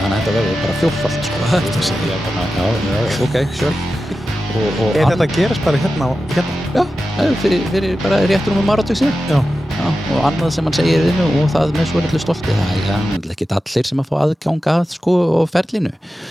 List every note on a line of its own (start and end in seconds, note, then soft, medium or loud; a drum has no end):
0.00 0.19 D1 medium
0.00 0.19 D2 medium
0.00 0.20 D2 medium
0.00 0.19 A2 medium
0.00 0.20 A2 loud
0.00 0.21 D3 loud
0.00 0.22 D3 medium
0.00 0.23 E5 medium
0.21 0.52 D1 loud
0.21 0.53 D2 medium
0.21 0.53 A2 medium
0.21 0.53 D3 loud
0.21 2.54 D5 medium
0.21 cajon bass loud
0.54 0.87 D1 medium
0.54 0.88 D2 medium
0.54 0.89 A2 medium
0.54 0.88 D3 loud
0.88 1.20 G1 medium
0.88 1.22 D2 medium
0.88 1.22 A2 loud
0.88 1.22 D3 loud
0.88 cajon slap loud
1.22 1.54 D1 medium
1.22 1.55 D2 medium
1.22 1.56 A2 medium
1.22 1.56 D3 medium
1.22 cajon bass medium
1.56 2.20 A1 medium
1.56 1.88 D2 loud
1.56 1.89 A2 loud
1.56 1.89 D3 loud
1.56 cajon bass medium
1.74 cajon slap medium
1.90 2.22 D2 medium
1.90 2.23 A2 medium
1.90 2.23 D3 medium
1.90 cajon slap medium
2.08 cajon slap medium
2.23 2.56 A1 medium
2.23 2.57 D2 medium
2.23 2.57 A2 loud
2.23 2.57 D3 loud
2.23 cajon slap medium
2.41 cajon bass medium
2.58 2.90 D1 medium
2.58 2.90 D2 medium
2.58 2.90 A2 medium
2.58 2.90 D3 medium
2.58 cajon bass loud
2.75 cajon slap medium
2.92 3.24 D1 medium
2.92 3.25 D2 loud
2.92 cajon bass loud
3.27 3.58 D1 medium
3.27 3.54 D2 medium
3.59 3.92 F1 medium
3.59 3.93 F2 loud
3.59 cajon slap loud
3.93 4.25 D1 medium
3.93 4.20 D2 medium
3.93 cajon bass medium
4.28 4.59 G#1 medium
4.28 4.61 G#2 loud
4.28 cajon bass loud
4.61 4.93 G1 medium
4.61 4.94 G2 loud
4.95 5.27 D1 medium
4.95 5.23 D2 medium
4.95 cajon slap loud
5.29 5.61 D1 loud
5.29 5.60 D2 loud
5.62 5.95 D1 medium
5.62 5.94 D2 loud
5.62 cajon bass loud
5.96 6.29 D1 medium
5.96 6.23 D2 medium
6.29 6.62 F1 medium
6.29 6.63 F2 loud
6.29 cajon slap loud
6.64 6.96 D1 medium
6.64 6.91 D2 medium
6.64 cajon bass medium
6.98 7.30 G#1 medium
6.98 7.31 G#2 loud
6.98 cajon bass loud
7.31 7.64 G1 medium
7.31 7.65 G2 loud
7.66 7.98 D1 medium
7.66 7.93 D2 medium
7.66 cajon slap loud
8.00 8.32 D1 loud
8.00 8.33 D2 loud
8.34 8.66 D1 medium
8.34 8.67 D2 loud
8.34 cajon bass loud
8.68 9.00 D1 medium
8.68 8.96 D2 medium
9.02 9.34 F1 medium
9.02 9.35 F2 loud
9.02 cajon slap loud
9.37 9.69 D1 medium
9.37 9.64 D2 medium
9.37 cajon bass medium
9.70 10.03 G#1 medium
9.70 10.04 G#2 loud
9.70 cajon bass loud
10.04 10.36 G1 medium
10.04 10.38 G2 loud
10.39 10.71 D1 medium
10.39 10.66 D2 medium
10.39 cajon slap loud
10.73 11.05 D1 loud
10.73 11.06 D2 loud
11.07 11.39 D1 medium
11.07 11.40 D2 loud
11.07 cajon bass loud
11.41 11.74 D1 medium
11.41 11.68 D2 medium
11.75 12.08 F1 medium
11.75 12.09 F2 loud
11.75 cajon slap loud
12.10 12.41 D1 medium
12.10 12.37 D2 medium
12.10 cajon bass medium
12.44 12.76 G#1 medium
12.44 12.77 G#2 loud
12.44 cajon bass loud
12.61 cajon bass medium
12.78 13.10 G1 medium
12.78 13.11 G2 loud
12.95 cajon bass medium
13.12 13.17 G1 medium
13.12 13.17 G2 loud
13.12 cajon bass medium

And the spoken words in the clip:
Þannig að þetta verður bara fjórfalt, sko. Hvað veist, er bara, já, já, ok, sure. Og, og Er hann- þetta að gerast bara hérna? hérna? já, fyrir, fyrir bara réttur um áratug síðan Já. Já, og annað sem hann segir við mig og það með svo litlu stolti það er ekki allir sem að fá aðganga að, sko, og ferlinu